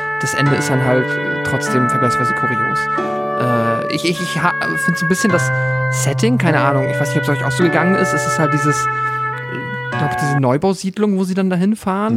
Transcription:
0.00 0.41 D3 soft
0.00 0.41 A3 soft
0.00 0.41 F#4 soft
0.00 0.47 A4 medium
0.46 5.26 D3 medium
0.46 1.68 B4 medium
1.66 2.96 A3 medium
1.66 2.97 A4 medium
2.96 5.26 A3 soft
2.96 5.26 F#4 medium
2.96 3.99 D5 medium
4.16 5.30 C#5 medium
5.28 9.88 C3 medium
5.28 6.18 C5 medium
6.46 7.60 D4 medium
6.46 7.62 B4 medium
7.60 9.88 D4 medium
7.60 9.88 F#4 medium
7.60 9.35 A4 loud
9.33 9.93 B4 medium
9.92 10.38 B2 medium
9.92 10.38 C#5 medium

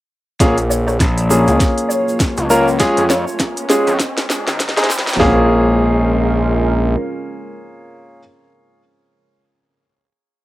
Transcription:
0.40 0.98 A#1 medium
0.40 0.54 A#3 medium
0.40 0.54 C#4 medium
0.40 0.54 F4 medium
0.40 3.97 F4 medium
0.40 0.55 G#4 medium
0.40 3.97 C#5 medium
0.40 kick medium
0.40 snare soft
0.40 closed hi-hat medium
0.40 riser medium
0.40 shaker soft
0.57 closed hi-hat medium
0.57 shaker soft
0.70 0.81 C#5 medium
0.70 shaker medium
0.87 0.95 C#5 medium
0.87 cross-stick medium
0.87 shaker soft
1.00 1.45 A#1 medium
1.00 kick medium
1.00 snare soft
1.00 closed hi-hat medium
1.00 shaker soft
1.18 closed hi-hat medium
1.18 shaker soft
1.30 2.47 A#3 medium
1.30 2.47 C#4 medium
1.30 2.47 F4 medium
1.30 2.47 G#4 medium
1.30 shaker medium
1.48 1.58 C#2 medium
1.48 closed hi-hat soft
1.48 shaker soft
1.59 2.79 F#3 medium
1.59 2.79 A#3 medium
1.59 kick medium
1.59 snare medium
1.59 closed hi-hat medium
1.59 shaker soft
1.78 closed hi-hat medium
1.78 shaker soft
1.89 2.13 C#5 medium
1.89 shaker medium
2.08 shaker soft
2.20 kick medium
2.20 snare medium
2.20 closed hi-hat medium
2.20 shaker medium
2.37 2.78 C#2 loud
2.37 closed hi-hat medium
2.37 shaker soft
2.50 2.64 A#3 medium
2.50 2.64 C#4 medium
2.50 2.65 F4 medium
2.50 2.64 A#4 loud
2.50 shaker medium
2.68 shaker soft
2.79 3.01 G#3 medium
2.79 5.18 G#3 medium
2.79 3.01 C#4 medium
2.79 3.01 F4 medium
2.79 3.01 G#4 loud
2.79 kick medium
2.79 snare medium
2.79 closed hi-hat medium
2.79 shaker medium
2.97 3.25 F2 loud
2.97 closed hi-hat medium
2.97 shaker soft
3.09 3.95 C#5 medium
3.09 snare medium
3.09 shaker medium
3.27 shaker soft
3.39 kick medium
3.39 snare medium
3.39 closed hi-hat medium
3.39 shaker soft
3.57 closed hi-hat medium
3.57 shaker soft
3.70 3.91 G#3 medium
3.70 3.91 C#4 medium
3.70 3.91 F4 medium
3.70 3.91 G#4 medium
3.70 snare medium
3.70 shaker loud
3.87 3.98 F2 loud
3.87 closed hi-hat soft
3.87 shaker soft
4.00 5.19 C4 medium
4.00 5.19 C5 medium
4.00 kick medium
4.00 snare medium
4.00 closed hi-hat medium
4.00 shaker medium
4.18 snare medium
4.18 closed hi-hat medium
4.18 shaker soft
4.30 snare loud
4.30 shaker loud
4.47 4.75 G#1 loud
4.47 snare medium
4.47 shaker soft
4.60 kick loud
4.60 snare loud
4.60 closed hi-hat medium
4.60 shaker soft
4.69 snare medium
4.77 5.18 G#1 loud
4.77 4.88 G#3 medium
4.77 4.88 C4 medium
4.77 4.88 D#4 medium
4.77 4.87 G#4 loud
4.77 snare medium
4.77 closed hi-hat medium
4.77 shaker soft
4.84 snare loud
4.90 snare loud
4.90 shaker medium
4.98 snare loud
5.07 snare loud
5.07 shaker soft
5.13 snare loud
5.19 6.96 A#1 loud
5.19 8.20 G#3 medium
5.19 8.19 A#3 medium
5.19 8.19 C#4 medium
5.19 8.20 C#4 medium
5.19 8.19 F4 medium
5.19 8.19 G#4 loud
5.19 8.20 A#4 loud
5.19 snare loud
5.19 floor tom loud

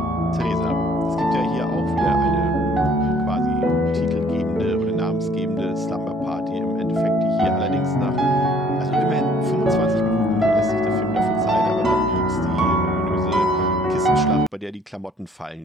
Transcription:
0.00 1.91 A1 medium
0.00 0.32 E2 soft
0.00 0.41 C#6 medium
0.17 0.59 E3 soft
0.41 0.85 A3 soft
0.41 1.19 B5 medium
0.70 1.10 C#4 soft
0.96 1.36 E4 soft
1.18 1.62 A3 soft
1.18 1.98 A5 medium
1.46 1.89 E3 soft
1.72 1.99 E2 soft
1.98 2.78 C#2 medium
1.98 2.79 G#5 medium
2.26 2.69 E3 soft
2.54 2.78 A3 soft
2.54 2.78 C#4 soft
2.76 3.61 D2 medium
2.76 3.62 F#5 medium
3.08 3.52 F#3 soft
3.36 3.61 B3 soft
3.36 3.62 F#4 soft
3.63 4.55 E2 soft
3.63 4.56 B4 medium
3.97 4.45 G#3 soft
4.27 4.55 B3 soft
4.27 4.55 E4 soft
4.56 7.38 A2 soft
4.56 6.50 A4 medium
4.92 5.43 E3 soft
5.25 5.75 A3 soft
5.57 6.07 C#4 soft
5.88 6.38 E4 soft
6.20 6.69 C#4 soft
6.52 7.02 A3 soft
6.83 7.31 E3 soft
6.96 7.40 E5 medium
7.15 7.42 A3 soft
7.39 9.63 F#2 soft
7.39 8.18 F#5 medium
7.69 8.09 C#3 soft
7.95 8.20 B2 soft
8.18 8.60 C#3 soft
8.18 8.93 G#5 medium
8.44 8.84 F#4 soft
8.69 9.08 C#3 soft
8.93 9.33 A3 soft
8.93 9.67 F#5 medium
9.20 9.58 C#3 soft
9.46 9.69 F#4 soft
9.65 11.85 A1 soft
9.65 10.41 C#5 medium
9.94 10.32 A2 soft
10.20 10.43 G#2 soft
10.42 10.83 A2 soft
10.42 11.17 E5 medium
10.68 11.08 F#4 soft
10.93 11.32 A2 soft
11.16 11.57 F#3 soft
11.16 11.53 F#5 medium
11.42 11.80 A2 soft
11.49 11.88 A5 medium
11.64 11.89 F#4 soft
11.84 14.03 B1 medium
11.84 12.61 B5 medium
12.13 12.53 F#2 soft
12.37 12.62 E2 soft
12.58 13.01 F#2 soft
12.58 13.34 C#6 medium
12.87 13.26 F#4 soft
13.10 13.50 F#2 soft
13.32 13.75 F#3 soft
13.32 14.07 B5 medium
13.59 13.99 F#2 soft
13.84 14.09 F#4 medium
14.05 14.47 D2 medium
14.05 14.47 F#5 medium
14.32 14.47 D3 soft

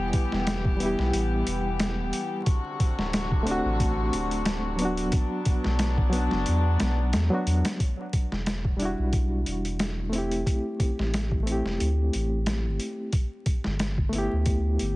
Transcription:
0.00 0.11 E1 medium
0.00 2.43 E3 medium
0.00 0.74 G3 medium
0.00 0.76 B3 medium
0.00 2.42 B3 medium
0.00 0.77 E4 medium
0.00 0.79 G4 medium
0.00 2.42 G4 medium
0.13 kick loud
0.13 closed hi-hat medium
0.32 0.95 E1 loud
0.32 snare medium
0.47 snare loud
0.47 closed hi-hat medium
0.65 kick loud
0.77 2.43 G3 medium
0.77 2.45 B3 medium
0.77 closed hi-hat medium
0.83 2.46 E4 medium
0.83 2.48 G4 medium
0.99 1.12 B1 medium
0.99 snare soft
1.13 1.43 A1 medium
1.13 closed hi-hat medium
1.47 2.00 E1 medium
1.47 closed hi-hat medium
1.80 snare loud
1.80 closed hi-hat medium
1.99 2.12 D1 medium
2.13 closed hi-hat medium
2.46 5.10 C3 medium
2.46 5.10 D3 medium
2.46 5.10 F#4 medium
2.46 kick loud
2.46 closed hi-hat medium
2.80 kick loud
2.80 closed hi-hat medium
2.98 3.61 D1 medium
2.98 snare medium
3.13 snare loud
3.13 closed hi-hat medium
3.32 kick loud
3.43 4.74 A3 medium
3.43 4.76 C4 medium
3.43 closed hi-hat medium
3.48 4.77 D4 medium
3.48 4.79 F#4 loud
3.65 4.10 A1 medium
3.80 kick loud
3.80 closed hi-hat medium
4.13 5.10 D1 medium
4.13 closed hi-hat medium
4.31 closed hi-hat soft
4.45 snare loud
4.45 closed hi-hat medium
4.76 6.08 F#3 medium
4.76 6.09 B3 medium
4.76 closed hi-hat medium
4.82 6.10 D4 medium
4.82 6.12 F#4 loud
4.97 closed hi-hat soft
5.12 7.78 F#3 medium
5.12 7.78 B3 medium
5.12 7.78 D4 loud
5.12 kick loud
5.12 closed hi-hat medium
5.45 kick loud
5.45 closed hi-hat medium
5.64 6.28 B1 medium
5.64 snare medium
5.79 snare loud
5.79 closed hi-hat medium
5.98 kick loud
6.10 7.26 F#3 medium
6.10 7.27 B3 medium
6.10 closed hi-hat medium
6.16 7.29 D4 medium
6.16 7.30 F#4 medium
6.31 6.45 F#1 loud
6.31 snare soft
6.46 6.77 E2 loud
6.46 closed hi-hat medium
6.80 7.13 B1 medium
6.80 snare loud
6.80 closed hi-hat medium
7.13 7.29 E2 medium
7.13 snare loud
7.13 closed hi-hat medium
7.30 7.77 F#3 loud
7.30 7.78 B3 medium
7.30 7.79 D4 medium
7.35 7.80 F#4 loud
7.47 7.63 E2 medium
7.47 closed hi-hat medium
7.65 snare loud
7.65 closed hi-hat medium
7.80 kick loud
7.80 closed hi-hat medium
8.13 kick medium
8.13 closed hi-hat medium
8.32 8.95 E1 medium
8.32 snare soft
8.46 snare loud
8.46 closed hi-hat medium
8.65 kick medium
8.77 10.08 G3 medium
8.77 10.09 D4 medium
8.77 closed hi-hat medium
8.82 10.11 E4 medium
8.82 10.12 F#4 medium
8.99 9.44 B1 medium
9.13 kick loud
9.13 closed hi-hat medium
9.46 10.44 E1 medium
9.46 closed hi-hat medium
9.65 closed hi-hat soft
9.79 snare loud
9.79 closed hi-hat medium
10.09 11.41 A3 medium
10.09 11.42 C4 medium
10.09 closed hi-hat medium
10.15 11.44 E4 medium
10.15 11.45 G4 medium
10.31 closed hi-hat soft
10.46 kick loud
10.46 closed hi-hat medium
10.80 kick medium
10.80 closed hi-hat medium
10.99 11.62 A1 medium
10.99 snare soft
11.14 snare loud
11.14 closed hi-hat medium
11.31 kick medium
11.43 13.09 A3 medium
11.43 13.11 C4 medium
11.47 13.13 E4 medium
11.47 closed hi-hat medium
11.52 13.14 G4 medium
11.65 11.78 E1 medium
11.65 snare soft
11.80 12.10 D2 medium
11.80 closed hi-hat medium
12.13 12.68 A1 medium
12.13 closed hi-hat medium
12.46 snare loud
12.46 closed hi-hat medium
12.66 12.79 G1 medium
12.80 closed hi-hat medium
13.13 kick loud
13.13 closed hi-hat medium
13.46 kick medium
13.46 closed hi-hat medium
13.64 14.28 G1 medium
13.64 snare soft
13.79 snare loud
13.79 closed hi-hat medium
13.98 kick medium
14.09 14.96 A3 medium
14.09 14.96 B3 medium
14.09 closed hi-hat medium
14.15 14.96 E4 medium
14.15 14.96 G4 loud
14.33 14.78 D2 medium
14.46 kick loud
14.46 closed hi-hat medium
14.79 14.96 G1 medium
14.79 closed hi-hat medium

